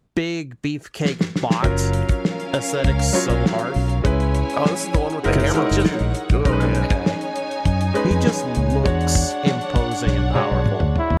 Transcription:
1.05 snare
1.21 snare
1.36 snare
1.50 snare
1.62 F#1 F#3 C#4 F4 A#4 F5, kick, closed hi-hat
1.79 closed hi-hat
1.93 closed hi-hat
2.09 kick, closed hi-hat
2.25 snare
2.40 closed hi-hat
2.54 closed hi-hat
2.70 closed hi-hat
2.84 C#2, kick, closed hi-hat
2.99 closed hi-hat
3.13 F#3 C#4 F4 C#5, closed hi-hat
3.29 B1, closed hi-hat
3.46 snare
3.59 closed hi-hat
3.74 B1, open hi-hat
3.89 closed hi-hat
4.04 C#2 G#3 C#4 E4 B4 C#5 G#5, kick, closed hi-hat
4.20 closed hi-hat
4.34 closed hi-hat
4.50 closed hi-hat
4.66 snare
4.80 closed hi-hat
4.94 kick, closed hi-hat
5.10 closed hi-hat
5.23 F#1 G#3 D#4 E4 A#4 C#5 F#5, closed hi-hat
5.40 closed hi-hat
5.54 G#3 D#4 E4 A#4, closed hi-hat
5.69 F#1, closed hi-hat
5.86 snare
5.99 A#1, closed hi-hat
6.15 closed hi-hat
6.30 A#1, kick, closed hi-hat
6.43 B1 G#3 C#4 D#4 A#4 C#5 G#5, kick, closed hi-hat
6.53 B4
6.61 closed hi-hat
6.75 closed hi-hat
6.90 kick, closed hi-hat
7.06 snare
7.21 closed hi-hat
7.36 closed hi-hat
7.51 closed hi-hat
7.65 F#2, kick, closed hi-hat
7.81 closed hi-hat
7.94 G#3 C#4 D#4 B4, closed hi-hat
8.11 F2, closed hi-hat
8.27 snare
8.40 closed hi-hat
8.55 C#2, closed hi-hat
8.70 closed hi-hat
8.84 E2 G#3 D4 F#4 C#5 F#5, kick, closed hi-hat
9.01 closed hi-hat
9.15 kick, closed hi-hat
9.31 closed hi-hat
9.46 snare
9.61 closed hi-hat
9.76 kick, closed hi-hat
9.91 closed hi-hat
10.06 B1, snare
10.34 G#3 D4 F#4 C#5, high tom
10.51 B1
10.66 muted fingered electric bass stroke, mid tom
10.80 D2, mid tom
10.96 E4, floor tom
11.10 E2, floor tom

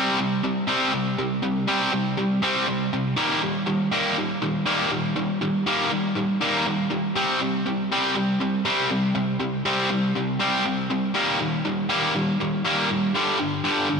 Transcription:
Already playing: C3 G3 C4
0.19 C3 G3
0.44 C3 G3
0.67 C3 G3 C4
0.93 C3 G3
1.18 C3 G3
1.42 C3 G3
1.67 C3 G3 C4
1.92 C3 G3
2.17 C3 G3
2.42 C3 G3 C4
2.67 C3 G3
2.93 C3 G3
3.16 D#3 G3 A#3
3.42 D#3 G3
3.67 D#3 G3
3.92 D#3 G3 A#3
4.18 D#3 G3
4.42 D#3 G3
4.66 D#3 G3 A#3
4.91 D#3 G3
5.16 D#3 G3
5.41 D#3 G3
5.66 D#3 G3 A#3
5.90 D#3 G3
6.15 D#3 G3
6.41 D#3 G3 A#3
6.66 D#3 G3
6.90 D#3 G3
7.16 C3 G3 C4
7.41 C3 G3
7.66 C3 G3
7.92 C3 G3 C4
8.16 C3 G3
8.40 C3 G3
8.65 C3 G3 C4
8.91 C3 G3
9.15 C3 G3
9.40 C3 G3
9.65 C3 G3 C4
9.90 C3 G3
10.15 C3 G3
10.39 C3 G3 C4
10.65 C3 G3
10.90 C3 G3
11.14 D#3 G3 A#3
11.40 D#3 G3
11.65 D#3 G3
11.89 D#3 G3 A#3
12.15 D#3 G3
12.40 D#3 G3
12.65 D#3 G3 A#3
12.90 D#3 G3
13.14 G2 D3 G3
13.40 G2 D3
13.64 G2 D3 G3
13.90 G2 D3

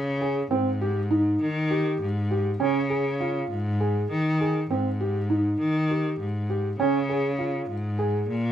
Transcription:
Already playing: C#3
0.21 G#4
0.51 G#2 C4
0.81 G4
1.10 D#4
1.41 D#3
1.71 G4
2.01 G#2
2.31 G4
2.60 C#3 C#4
2.90 G#4
3.20 F4
3.51 G#2
3.80 G#4
4.10 D#3
4.41 G#4
4.70 G#2 C4
5.00 G4
5.30 D#4
5.59 D#3
5.90 G4
6.20 G#2
6.50 G4
6.79 C#3 C#4
7.09 G#4
7.39 F4
7.69 G#2
7.99 G#4
8.28 A#2

